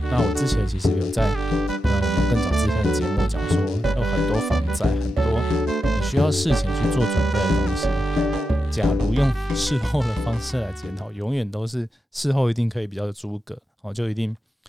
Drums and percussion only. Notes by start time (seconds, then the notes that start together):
0.18 high conga, short guiro
0.35 short guiro
0.51 high conga, low conga, long guiro
0.85 high conga, low conga, short guiro
1.01 short guiro
1.18 high conga, long guiro
1.51 high conga, short guiro
1.68 short guiro
1.84 high conga, low conga, long guiro
2.17 high conga, low conga, short guiro
2.34 short guiro
2.51 high conga, long guiro
2.84 high conga, short guiro
3.01 short guiro
3.18 high conga, low conga, long guiro
3.51 high conga, short guiro
3.67 short guiro
3.84 cowbell, high conga, low conga, long guiro
4.17 cowbell, high conga, short guiro
4.34 short guiro
4.50 cowbell, high conga, low conga, long guiro
4.84 cowbell, high conga, low conga, short guiro
5.01 short guiro
5.17 cowbell, high conga, low conga, long guiro
5.50 cowbell, high conga, short guiro
5.67 short guiro
5.83 cowbell, high conga, low conga, long guiro
6.17 cowbell, high conga, low conga, low timbale, short guiro
6.33 short guiro
6.50 cowbell, high conga, low conga, long guiro
6.83 cowbell, high conga, short guiro
7.00 short guiro
7.17 cowbell, high conga, low conga, long guiro
7.50 cowbell, high conga, short guiro
7.66 short guiro
7.83 cowbell, high conga, long guiro
8.16 cowbell, high conga, short guiro
8.33 high timbale, short guiro
8.49 cowbell, high conga, low conga, long guiro
8.83 cowbell, high conga, low timbale, short guiro
9.00 low timbale, short guiro
9.16 high conga, high timbale, long guiro
9.50 high conga, high timbale, short guiro
9.67 high timbale, short guiro
9.83 high conga, high timbale, long guiro
10.16 high conga, high timbale, low timbale, short guiro
10.33 high timbale, short guiro
10.50 high conga, high timbale, long guiro
10.83 high conga, high timbale, short guiro
11.00 high timbale, short guiro
11.16 high conga, high timbale, long guiro
11.50 high conga, high timbale, low timbale, short guiro
11.66 high timbale, short guiro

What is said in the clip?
那我之前其实有在呃我们更早之前的节目讲说，有很多防灾，很多你需要事前去做准备的东西，假如用事后的方式来检讨，永远都是事后一定可以比较的诸葛哦，就一定